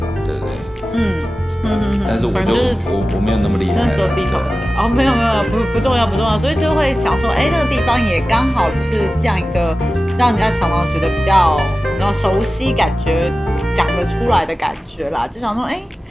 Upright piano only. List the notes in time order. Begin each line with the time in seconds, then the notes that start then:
Already playing: E3
0.01 A#3 E4 A4 D5
0.07 A#3 E4 A4 D5
0.42 A#3 E4 A4 C5
0.83 A#3 E4 A4 E5
1.23 A#3 E4 A4 D5
1.64 C4 F4 A4 D#5
1.71 C4 F4 A4 F5
2.04 C4 F4 A4 F5
2.46 C4 F4 A4 D5 A5
2.60 G5
2.86 C4 F4 A4 D5 F5
3.01 A#2
3.28 F4 A#4 D5
3.35 F4 A#4 D5
3.68 F4 A#4 F5
3.76 F4 A#4 C5
3.83 D3
4.09 C4 F4 F#4 A#4 D5
4.16 C4 F4 F#4 A#4 D5
4.50 C4 F4 F#4 A#4 F5
4.64 A#2
4.92 D4 G4 A#4
5.00 D4 G4 C5
5.33 D4 G4 A#4
5.40 D4 G4 C5
5.48 A#2
5.74 G#3 A#3 D4 F4 A#4
5.81 G#3 A#3 D4 F4 A#4
6.14 G#3 A#3 D4 F4 A#4
6.30 D#3
6.56 A#3 D#4 G4
6.62 A#3 D#4 G4
6.96 A#3 D#4 G4
7.03 A#3 D#4 G4
7.10 C3
7.36 A#3 C4 E4 G4 C5
7.44 A#3 C4 E4 G4 A4
7.77 A#3 C4 E4 G4 C5
8.17 C4 F4 A4
8.26 C4 F4 C5
8.59 C4 F4 A4
8.66 C4 F4 A4
8.99 C4 F4 A4
9.07 C4 F4 C5
9.41 C4 F4 C5
9.55 A#2
9.80 D4 F4 A#4
9.88 D4 F4 G4
10.21 D4 F4 A#4
10.29 D4 F4 A4
10.62 D4 F4 A#4
10.70 D4 F4 A#4
11.04 D4 F4 G4
11.18 C3
11.45 D#4 G4 C5
11.51 D#4 G4 A4
11.84 D#4 G4 D5
11.91 D#4 G4 C5
12.25 D#4 G4 D#5
12.33 D#4 G4 C5
12.66 D#4 G4 C5
12.81 A#2
13.06 D4 F4 A#4
13.14 D4 F4 A#4
13.46 D4 F4 A4
13.55 D4 F4 A#4
13.87 D4 F4 A#4
13.93 D4 F4 G4
14.27 D4 F4 C5